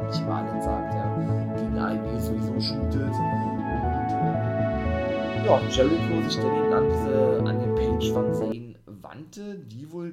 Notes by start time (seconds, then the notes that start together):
Already playing: A2 A3 C#4 E4 A4 E5
0.02 A2 E5
0.15 E3
0.27 A2 G#5
0.40 A2
0.53 A2
0.66 C#2
0.78 E3
0.91 A2
1.04 A2
1.16 E3
1.29 A2
1.42 A2
1.55 A2
1.67 C#2
1.80 A2
1.93 A2
2.06 C#2
2.18 E2
2.31 A2
2.43 G#2
2.56 A2 B3
2.69 C#2
2.81 E2 F#4
2.94 A2
3.07 A2 A5
3.20 E3
3.32 A2
3.45 A2
3.58 A2 G#5
3.70 C#2
3.83 E2 F#5
3.96 A2
4.09 A2
4.22 E3
4.34 A2 E5
4.47 A2
4.60 A2
4.72 C#2
4.85 E2 C#5
4.97 A2
5.10 A2
5.23 E3
5.36 A2
5.49 A2
5.61 A2
5.74 C#2
5.87 E2
5.99 A2
6.12 A2
6.25 E3
6.37 A2 A4
6.50 A2
6.63 A2
6.76 C#2
6.88 E2
7.01 A2
7.14 A2
7.27 E3
7.39 A2 B4
7.52 A2
7.65 A2 A4
7.77 C#2
7.90 E2
8.03 A2
8.16 A2 B4
8.28 E3
8.41 A2 C#5